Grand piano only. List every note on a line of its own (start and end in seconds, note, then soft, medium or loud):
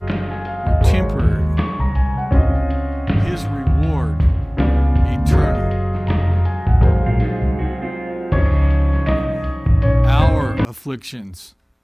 0.00 0.79 F#3 medium
0.00 0.79 F4 medium
0.00 0.80 G#4 medium
0.00 0.80 A#4 medium
0.00 0.67 D#5 medium
0.30 0.45 G#5 medium
0.47 0.66 F5 medium
0.67 1.02 D#5 medium
0.81 2.28 G#3 medium
0.81 2.29 F#4 medium
0.81 2.30 A#4 medium
0.86 0.91 C5 medium
0.93 2.34 C#5 medium
1.58 1.78 C#6 medium
1.80 1.94 A#5 medium
1.95 2.16 G#5 medium
2.18 2.52 F#5 medium
2.31 4.53 C4 medium
2.31 4.52 C#4 medium
2.31 4.54 F4 medium
2.35 4.55 D#5 medium
4.57 5.32 C#3 medium
4.57 5.32 B3 medium
4.57 5.30 F4 medium
4.57 5.33 D5 medium
5.31 6.78 F#3 medium
5.31 6.79 F4 medium
5.31 6.79 G#4 medium
5.31 6.80 A#4 medium
5.35 5.41 C#5 medium
5.42 6.84 D#5 medium
6.08 6.43 A#5 medium
6.45 6.66 G#5 medium
6.68 7.03 F#5 medium
6.81 8.29 F#3 medium
6.81 8.28 G#3 medium
6.81 8.29 A#4 medium
6.81 8.30 C5 medium
6.85 8.31 F5 medium
8.32 8.84 F3 medium
8.32 9.04 C#4 medium
8.32 8.85 D#4 medium
8.32 8.85 C5 medium
8.32 9.09 C#5 loud
9.07 9.79 D#4 medium
9.07 9.84 D#5 loud
9.83 10.18 C#4 medium
9.83 10.17 C#5 medium
10.21 10.56 C4 medium
10.21 10.59 C5 medium
10.58 10.65 G3 medium
10.58 10.65 B3 medium
10.58 10.65 C#4 medium
10.58 10.65 B4 medium